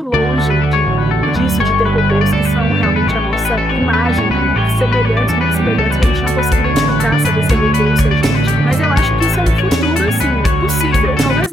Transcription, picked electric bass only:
0.13 0.83 D2 medium
0.86 1.21 A1 medium
1.23 1.34 D3 medium
1.35 1.58 D2 medium
1.59 2.30 G1 medium
2.33 2.67 D2 medium
2.70 2.82 G2 medium
2.83 3.06 E2 medium
3.07 3.77 A1 medium
3.81 4.15 E2 medium
4.18 4.29 A2 medium
4.30 4.53 C#2 medium
4.55 5.25 A1 loud
5.29 5.63 E2 medium
5.66 5.77 A2 medium
5.78 6.00 C#2 medium
6.03 6.72 D2 medium
6.75 7.10 A1 medium
7.12 7.24 D3 medium
7.25 7.48 F#2 medium
7.50 8.20 D2 loud
8.24 8.58 A1 medium
8.60 8.70 D3 medium
8.71 8.95 F#2 medium
8.97 9.67 A1 loud
9.71 10.05 E2 medium
10.08 10.19 A2 medium
10.21 10.44 C#2 medium
10.45 11.15 D2 medium
11.18 11.46 A1 medium

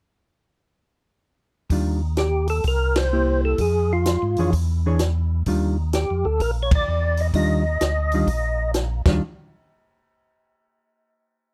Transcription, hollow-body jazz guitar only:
1.71 2.00 D#3 soft
1.71 2.00 G3 soft
1.71 2.00 D4 medium
1.71 2.00 F4 medium
3.13 3.60 A#3 medium
3.13 3.60 E4 medium
3.13 3.60 G4 medium
4.38 4.52 E3 medium
4.38 4.53 D4 medium
4.38 4.53 G#4 medium
4.38 4.53 C#5 medium
4.86 5.00 E3 medium
4.86 5.00 D4 medium
4.86 5.00 G#4 medium
4.86 5.00 C#5 medium
5.47 5.75 D#3 medium
5.47 5.76 G3 medium
5.47 5.76 D4 medium
5.47 5.76 F4 medium
7.34 7.62 D#3 medium
7.34 7.63 G3 medium
7.34 7.63 D4 medium
7.34 7.63 F4 medium
8.14 8.27 D#3 medium
8.14 8.28 G3 medium
8.14 8.28 D4 medium
8.14 8.28 F4 medium
9.07 9.21 D#3 medium
9.07 9.21 G3 medium
9.07 9.21 D4 medium
9.07 9.22 F4 medium

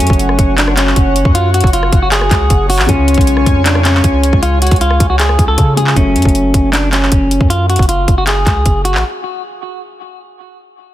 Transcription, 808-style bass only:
0.00 0.09 F#2 loud
0.10 0.38 F#1 loud
0.39 0.94 F#1 loud
0.96 1.24 F#1 loud
1.25 1.62 F#2 loud
1.64 1.92 F#1 loud
1.93 2.29 F#1 loud
2.31 2.50 C#2 loud
2.50 2.81 F#1 loud
2.79 2.88 A1 loud
2.89 3.16 C#2 loud
3.18 3.45 B1 loud
3.46 4.02 F2 loud
4.04 4.32 C#2 loud
4.33 4.70 C#2 loud
4.72 4.99 C#2 loud
5.00 5.37 C#2 loud
5.39 5.57 C#2 loud
5.58 5.95 C#3 loud
5.96 6.17 F#1 loud
6.16 6.25 F#2 loud
6.25 6.53 F#1 loud
6.54 7.10 F#1 loud
7.12 7.40 F#1 loud
7.41 7.78 F#2 loud
7.79 8.07 F#1 loud
8.08 8.45 F#1 loud
8.46 8.65 C#2 loud
8.66 8.96 F#1 loud
8.95 9.04 A1 loud

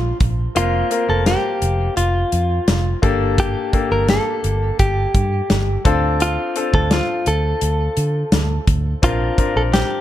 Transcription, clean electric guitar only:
0.00 0.17 F4 medium
0.57 1.06 F4 medium
1.10 1.27 A4 medium
1.27 1.97 G4 medium
1.97 2.99 F4 medium
3.40 3.91 G4 loud
3.92 4.09 A#4 loud
4.10 4.79 A4 medium
4.80 5.81 G4 medium
6.22 6.76 F4 medium
6.75 6.92 A4 loud
6.93 7.28 F4 medium
7.28 8.64 A4 medium
9.04 9.56 F4 medium
9.57 9.62 A4 loud
9.73 10.00 G4 medium

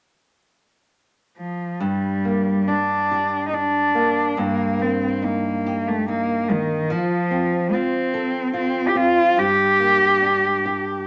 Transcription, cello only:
1.38 1.82 F3 medium
1.80 2.70 G3 medium
2.68 3.47 D4 medium
3.48 3.55 D#4 soft
3.54 4.40 D4 medium
4.38 4.83 A#3 medium
4.81 5.16 C4 medium
5.16 5.26 C4 soft
5.24 5.90 A#3 medium
5.88 6.09 A3 medium
6.09 6.53 A#3 medium
6.51 6.93 D#3 medium
6.92 7.75 F3 medium
7.74 8.54 C4 medium
8.55 8.90 C4 medium
8.88 8.98 G4 medium
8.97 9.41 F4 medium
9.39 11.06 G4 medium

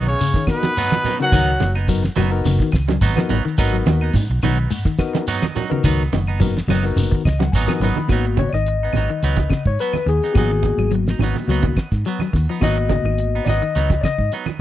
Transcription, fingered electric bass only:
0.00 0.14 B1 medium
1.33 1.56 C#2 loud
1.61 2.07 F#1 loud
2.17 2.40 F#1 medium
2.45 2.58 F#1 loud
2.74 2.97 C#2 medium
3.02 3.14 G#1 loud
3.29 3.41 G#1 medium
3.58 3.81 G#1 medium
3.86 4.09 D#2 medium
4.13 4.26 G#2 loud
4.30 4.40 B1 medium
4.43 4.66 B1 medium
5.84 6.07 C#2 loud
6.12 6.59 F#1 medium
6.67 6.91 F#1 medium
6.96 7.09 F#1 loud
7.25 7.48 C#2 medium
7.54 7.66 G#1 medium
7.80 7.93 G#1 medium
7.98 muted fingered electric bass stroke soft
8.10 8.45 G#1 medium
8.53 8.87 G#1 medium
8.95 9.07 G#1 medium
9.23 9.46 C#2 medium
9.66 9.77 G#2 medium
9.94 muted fingered electric bass stroke soft
10.06 10.19 D#2 medium
10.36 10.71 G#1 loud
10.77 11.12 G#1 medium
11.19 11.32 G#1 medium
11.48 11.71 C#2 medium
11.92 12.03 G#2 medium
12.19 muted fingered electric bass stroke soft
12.34 12.46 D#2 loud
12.62 12.98 G#1 medium
13.04 13.39 G#1 medium
13.47 13.59 G#1 medium
13.76 13.99 C#2 medium
14.18 14.29 G#2 medium
14.47 muted fingered electric bass stroke soft

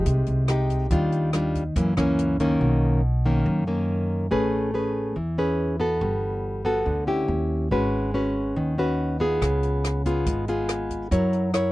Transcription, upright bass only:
0.06 0.26 C2 loud
0.28 0.87 C2 medium
0.91 1.72 D#2 medium
1.76 1.96 F#2 loud
1.97 2.57 C#2 medium
2.61 3.42 B1 medium
3.46 4.27 F#2 medium
4.31 5.12 A1 medium
5.16 5.97 E2 medium
6.01 6.82 G1 loud
6.86 7.25 D2 medium
7.28 7.68 D#2 medium
7.71 8.52 G#1 medium
8.56 9.37 D#2 medium
9.42 10.22 C#2 medium
10.27 11.07 G#1 medium
11.11 11.71 F#2 loud

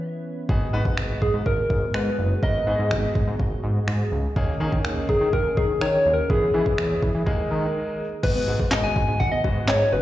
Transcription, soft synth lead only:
1.22 1.33 G#4 medium
1.46 1.96 A#4 medium
1.95 2.43 B4 medium
2.43 3.36 D#5 loud
5.09 5.35 G#4 medium
5.33 5.57 A#4 loud
5.57 5.83 G#4 medium
5.81 6.15 C#5 loud
6.14 6.29 A#4 medium
6.30 7.95 G#4 loud
8.23 8.35 B4 loud
8.35 8.73 B4 medium
8.72 8.85 D#5 loud
8.84 9.21 G#5 loud
9.20 9.33 F#5 loud
9.32 9.70 D#5 loud
9.68 9.94 C#5 medium
9.93 10.01 B4 medium

